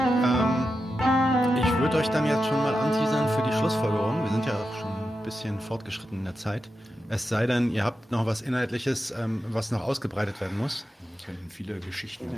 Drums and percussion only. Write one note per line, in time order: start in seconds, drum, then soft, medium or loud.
0.02 tabla ke medium
0.18 tabla te medium
0.34 tabla na medium
0.34 tabla ge medium
0.66 tabla ge medium
0.99 tabla na medium
0.99 tabla ge medium
1.32 tabla te medium
1.63 tabla na loud
1.63 tabla ge medium